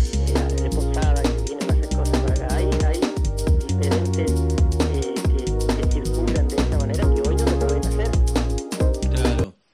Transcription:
0.00 1.45 C#4 medium
0.00 1.45 F4 medium
0.00 1.45 G#4 medium
0.00 9.44 A#4 medium
0.05 closed hi-hat soft
0.05 shaker soft
0.13 0.68 C#2 loud
0.13 open hi-hat loud
0.27 closed hi-hat medium
0.27 shaker medium
0.35 snare loud
0.35 shaker medium
0.50 closed hi-hat medium
0.50 shaker soft
0.58 open hi-hat medium
0.72 1.00 A#1 medium
0.72 closed hi-hat medium
0.72 shaker medium
0.80 shaker medium
0.94 closed hi-hat medium
0.94 shaker soft
1.02 1.40 A#1 medium
1.02 kick loud
1.02 open hi-hat loud
1.16 closed hi-hat medium
1.16 shaker medium
1.24 snare loud
1.24 shaker medium
1.38 1.45 G#1 medium
1.38 closed hi-hat soft
1.38 shaker soft
1.47 3.45 D4 medium
1.47 3.45 D#4 medium
1.47 3.45 G4 medium
1.47 open hi-hat loud
1.61 snare medium
1.61 closed hi-hat medium
1.61 shaker medium
1.69 kick loud
1.69 shaker medium
1.83 closed hi-hat soft
1.83 shaker soft
1.91 2.46 C2 medium
1.91 open hi-hat loud
2.05 closed hi-hat medium
2.05 shaker medium
2.13 snare loud
2.13 shaker medium
2.28 kick loud
2.28 closed hi-hat soft
2.28 shaker soft
2.36 open hi-hat medium
2.50 2.78 C2 medium
2.50 closed hi-hat medium
2.50 shaker medium
2.58 shaker medium
2.72 snare medium
2.72 closed hi-hat soft
2.72 shaker soft
2.80 kick loud
2.80 open hi-hat loud
2.94 closed hi-hat medium
2.94 shaker medium
3.02 snare loud
3.02 shaker medium
3.17 kick medium
3.17 closed hi-hat soft
3.17 shaker soft
3.25 3.44 G1 medium
3.25 open hi-hat medium
3.38 closed hi-hat medium
3.38 shaker medium
3.47 3.59 D#2 loud
3.47 5.23 C#4 medium
3.47 5.23 F4 medium
3.47 6.99 F#4 medium
3.47 kick loud
3.47 shaker medium
3.60 closed hi-hat soft
3.60 shaker soft
3.69 4.24 F#2 medium
3.69 open hi-hat loud
3.83 closed hi-hat medium
3.83 shaker medium
3.91 snare loud
3.91 shaker medium
4.05 closed hi-hat soft
4.05 shaker soft
4.13 open hi-hat medium
4.27 4.56 D#2 medium
4.27 closed hi-hat medium
4.27 shaker medium
4.36 shaker medium
4.50 closed hi-hat soft
4.50 shaker soft
4.58 4.96 D#2 medium
4.58 kick loud
4.58 open hi-hat loud
4.72 closed hi-hat medium
4.72 shaker medium
4.80 snare loud
4.80 shaker medium
4.94 5.01 C#2 medium
4.94 closed hi-hat soft
4.94 shaker soft
5.02 open hi-hat medium
5.16 snare medium
5.16 closed hi-hat medium
5.16 shaker medium
5.25 7.01 B3 medium
5.25 7.01 D#4 medium
5.25 kick loud
5.39 closed hi-hat soft
5.39 shaker soft
5.47 6.02 G#1 medium
5.47 open hi-hat medium
5.60 closed hi-hat medium
5.60 shaker medium
5.69 snare loud
5.69 shaker medium
5.83 kick loud
5.83 closed hi-hat soft
5.83 shaker soft
5.91 open hi-hat medium
6.05 6.34 G#1 medium
6.05 closed hi-hat medium
6.05 shaker medium
6.14 shaker medium
6.27 snare medium
6.27 closed hi-hat soft
6.27 shaker soft
6.36 kick loud
6.36 open hi-hat medium
6.50 closed hi-hat medium
6.50 shaker medium
6.58 6.74 B1 medium
6.58 snare loud
6.58 shaker medium
6.72 6.96 G#2 medium
6.72 kick medium
6.72 closed hi-hat soft
6.72 shaker soft
6.80 open hi-hat medium
6.94 7.01 B1 medium
6.94 closed hi-hat medium
6.94 shaker medium
7.02 7.14 A#1 loud
7.02 7.17 A#3 medium
7.02 7.17 C#4 medium
7.02 8.56 C#4 medium
7.02 7.17 F4 medium
7.02 8.56 F4 medium
7.02 7.17 G#4 medium
7.02 8.56 G#4 medium
7.02 7.17 A#4 loud
7.02 kick loud
7.02 shaker medium
7.16 closed hi-hat soft
7.16 shaker soft
7.25 7.79 C#2 medium
7.25 open hi-hat loud
7.38 closed hi-hat medium
7.38 shaker medium
7.47 snare loud
7.47 shaker medium
7.60 7.66 A#3 medium
7.60 7.66 C#4 medium
7.60 7.66 F4 medium
7.60 7.66 G#4 medium
7.60 7.66 A#4 medium
7.60 closed hi-hat medium
7.60 shaker soft
7.69 open hi-hat medium
7.83 8.11 A#1 medium
7.83 closed hi-hat medium
7.83 shaker medium
7.91 shaker medium
8.05 closed hi-hat medium
8.05 shaker soft
8.13 8.51 A#1 medium
8.13 kick loud
8.13 open hi-hat loud
8.27 closed hi-hat medium
8.27 shaker medium
8.35 snare loud
8.35 shaker medium
8.50 8.57 G#1 medium
8.50 closed hi-hat soft
8.50 shaker soft
8.58 9.44 D4 medium
8.58 9.44 D#4 medium
8.58 9.44 G4 medium
8.58 open hi-hat medium
8.72 snare medium
8.72 closed hi-hat medium
8.72 shaker medium
8.80 8.89 C4 medium
8.80 8.89 D#4 medium
8.80 8.89 G4 medium
8.80 8.89 A#4 medium
8.80 8.89 C5 medium
8.80 kick loud
8.80 shaker medium
8.94 closed hi-hat soft
8.94 shaker soft
9.02 9.44 C2 medium
9.02 open hi-hat loud
9.17 closed hi-hat medium
9.17 shaker medium
9.25 snare loud
9.25 shaker medium
9.38 9.44 C4 medium
9.38 9.44 D#4 medium
9.38 9.44 G4 medium
9.38 9.44 A#4 medium
9.38 9.44 C5 loud
9.38 kick loud
9.38 closed hi-hat medium
9.38 shaker soft

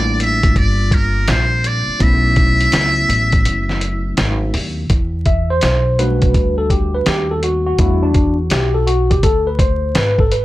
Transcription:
0.00 0.52 A1 medium
0.00 1.96 G3 medium
0.00 1.96 A#3 medium
0.00 1.96 C4 medium
0.00 1.97 D4 medium
0.00 1.97 F4 medium
0.00 0.21 D5 loud
0.20 0.59 E5 loud
0.20 closed hi-hat medium
0.43 kick medium
0.43 closed hi-hat medium
0.56 1.24 G1 loud
0.56 0.96 D5 loud
0.56 kick loud
0.56 closed hi-hat loud
0.91 1.32 A#4 loud
0.91 kick loud
0.91 closed hi-hat medium
1.28 1.85 A#1 medium
1.28 1.69 C5 medium
1.28 snare loud
1.28 closed hi-hat medium
1.64 2.04 D5 loud
1.64 closed hi-hat medium
1.88 muted upright bass stroke soft
1.99 2.69 B1 loud
1.99 4.85 F#3 medium
1.99 4.85 A3 medium
1.99 4.86 B3 medium
1.99 4.86 C#4 medium
1.99 4.87 E4 medium
1.99 4.18 E5 loud
1.99 kick loud
1.99 closed hi-hat medium
2.36 kick medium
2.36 closed hi-hat medium
2.61 closed hi-hat medium
2.72 3.07 C#2 medium
2.72 snare loud
2.72 closed hi-hat medium
3.09 3.43 A1 medium
3.09 closed hi-hat medium
3.32 kick medium
3.32 closed hi-hat medium
3.45 4.14 F#1 medium
3.45 closed hi-hat loud
3.69 snare soft
3.81 closed hi-hat medium
4.17 4.52 G#1 medium
4.17 snare loud
4.17 closed hi-hat medium
4.54 4.88 D#2 medium
4.54 open hi-hat medium
4.90 5.59 E2 medium
4.90 kick loud
4.90 closed hi-hat medium
5.26 5.50 E5 medium
5.26 kick medium
5.26 closed hi-hat medium
5.50 6.00 C5 medium
5.61 6.31 B1 medium
5.61 snare loud
5.61 closed hi-hat medium
5.98 7.78 G3 medium
5.98 7.78 A3 soft
5.98 7.79 D4 medium
5.98 7.43 F#4 medium
5.98 6.54 B4 medium
5.98 closed hi-hat medium
6.22 kick medium
6.22 closed hi-hat medium
6.34 7.03 D2 medium
6.34 kick loud
6.34 closed hi-hat medium
6.58 6.71 A4 medium
6.70 6.95 G4 medium
6.70 kick medium
6.70 closed hi-hat medium
6.95 7.06 B4 medium
7.06 7.75 D#2 medium
7.06 7.31 G4 medium
7.06 snare loud
7.06 closed hi-hat medium
7.31 7.42 A4 medium
7.43 7.65 F#4 medium
7.43 closed hi-hat medium
7.67 7.78 F#4 medium
7.78 8.47 E2 loud
7.78 8.12 G3 medium
7.78 8.12 A3 medium
7.78 8.01 D4 medium
7.78 8.04 E4 medium
7.78 8.86 F#4 medium
7.78 kick loud
7.78 closed hi-hat medium
8.03 8.36 D4 medium
8.14 kick medium
8.14 closed hi-hat medium
8.50 9.20 B1 medium
8.50 8.76 G4 medium
8.50 snare loud
8.50 closed hi-hat medium
8.74 8.87 A4 medium
8.87 9.11 F#4 medium
8.87 closed hi-hat medium
9.11 9.24 G4 medium
9.11 kick medium
9.11 closed hi-hat medium
9.23 9.92 D2 medium
9.23 9.48 A4 medium
9.23 kick medium
9.23 closed hi-hat medium
9.47 9.59 B4 medium
9.59 9.97 C5 medium
9.59 kick medium
9.59 closed hi-hat medium
9.95 10.45 G#1 medium
9.95 10.20 B4 medium
9.95 snare loud
9.95 closed hi-hat medium
10.19 10.32 A4 medium
10.19 kick medium
10.32 10.45 B4 medium
10.32 closed hi-hat medium

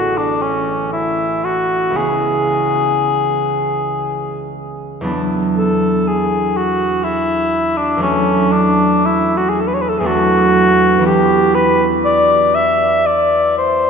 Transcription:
0.00 1.98 A1 soft
0.00 1.91 E3 soft
0.00 1.99 A3 soft
0.00 1.92 B3 soft
0.00 1.94 C#4 soft
0.00 0.19 F#4 medium
0.17 0.44 D4 medium
0.42 0.92 C#4 soft
0.93 1.46 E4 medium
1.44 1.98 F#4 medium
1.90 5.08 C#2 soft
1.90 5.09 E3 soft
1.90 5.02 B3 soft
1.95 5.85 C#4 soft
1.95 5.05 E4 soft
1.95 4.57 G#4 medium
5.01 7.96 E2 soft
5.01 7.98 F#3 soft
5.01 8.06 B3 soft
5.01 8.00 D4 soft
5.06 8.08 E4 soft
5.57 6.09 A4 medium
6.07 6.58 G#4 medium
6.57 7.05 F#4 medium
7.04 7.78 E4 medium
7.77 8.02 D4 medium
7.97 9.99 E2 soft
7.97 10.01 F#3 soft
7.97 10.02 A3 soft
8.01 8.54 C#4 medium
8.01 10.04 D4 soft
8.01 10.05 F#4 soft
8.53 9.07 D4 medium
9.05 9.39 E4 medium
9.37 9.51 F#4 medium
9.49 9.62 G#4 medium
9.60 9.69 A4 medium
9.67 9.75 B4 medium
9.74 9.83 C#5 medium
9.81 9.90 B4 medium
9.89 10.01 A4 medium
9.99 10.97 E2 soft
9.99 13.89 F#3 soft
9.99 10.08 G#4 medium
10.04 11.08 A3 soft
10.04 11.09 D4 soft
10.04 11.03 F#4 soft
10.04 11.05 F#4 medium
10.99 13.89 E2 soft
10.99 13.89 E3 soft
10.99 13.89 B3 soft
11.03 13.89 E4 soft
11.03 13.89 F#4 soft
11.03 11.56 G4 medium
11.55 11.88 B4 medium
12.05 12.56 D5 medium
12.55 13.08 E5 medium
13.06 13.58 D5 medium
13.58 13.89 C5 medium

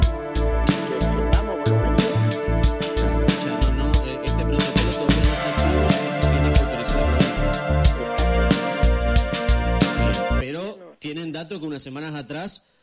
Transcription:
0.00 5.21 D4 medium
0.00 5.21 E4 medium
0.00 5.21 A4 medium
0.00 kick loud
0.00 closed hi-hat medium
0.35 0.49 A1 loud
0.35 closed hi-hat medium
0.52 0.65 A1 medium
0.67 snare loud
0.67 closed hi-hat loud
1.01 1.14 A1 loud
1.01 closed hi-hat medium
1.17 1.30 A1 medium
1.33 kick loud
1.33 closed hi-hat medium
1.66 1.79 A2 medium
1.66 closed hi-hat medium
1.82 1.96 A1 medium
1.98 snare loud
1.98 closed hi-hat loud
2.15 2.28 A2 medium
2.31 closed hi-hat medium
2.48 2.61 A1 medium
2.63 kick loud
2.63 closed hi-hat medium
2.80 snare soft
2.96 3.10 A1 loud
2.96 closed hi-hat medium
3.13 3.26 A1 medium
3.28 snare loud
3.28 closed hi-hat loud
3.61 3.75 A1 loud
3.61 kick medium
3.61 closed hi-hat medium
3.78 3.91 A1 medium
3.94 kick loud
3.94 closed hi-hat loud
4.27 4.40 A1 loud
4.27 closed hi-hat medium
4.43 4.57 A1 medium
4.59 snare medium
4.59 closed hi-hat loud
4.76 4.89 A1 medium
4.76 snare medium
4.92 closed hi-hat medium
5.08 5.22 A1 medium
5.08 snare medium
5.24 7.83 D3 medium
5.24 7.83 D4 medium
5.24 10.41 C5 medium
5.24 7.83 E5 medium
5.24 10.41 F5 loud
5.24 kick loud
5.24 closed hi-hat loud
5.24 crash loud
5.57 5.71 D2 loud
5.57 closed hi-hat medium
5.74 5.87 D2 medium
5.89 snare loud
5.89 closed hi-hat loud
6.22 6.36 D2 loud
6.22 closed hi-hat medium
6.39 6.52 D2 medium
6.55 kick loud
6.55 closed hi-hat loud
6.88 7.01 D1 loud
6.88 closed hi-hat medium
7.04 7.17 D2 medium
7.20 snare loud
7.20 closed hi-hat loud
7.37 7.50 D1 medium
7.53 closed hi-hat medium
7.69 7.83 D2 medium
7.85 10.41 A#3 medium
7.85 10.41 A#4 medium
7.85 10.41 D5 medium
7.85 kick loud
7.85 closed hi-hat loud
8.18 8.32 A#1 loud
8.18 closed hi-hat medium
8.34 8.48 A#1 medium
8.51 snare loud
8.51 closed hi-hat loud
8.83 8.97 A#1 medium
8.83 kick loud
8.83 closed hi-hat medium
9.00 9.13 A#1 medium
9.16 kick loud
9.16 closed hi-hat loud
9.33 snare soft
9.49 9.62 A#1 loud
9.49 kick medium
9.49 closed hi-hat medium
9.65 9.78 A#1 medium
9.81 snare loud
9.81 closed hi-hat loud
9.98 10.11 A#1 medium
10.14 closed hi-hat medium
10.30 10.41 A#1 medium

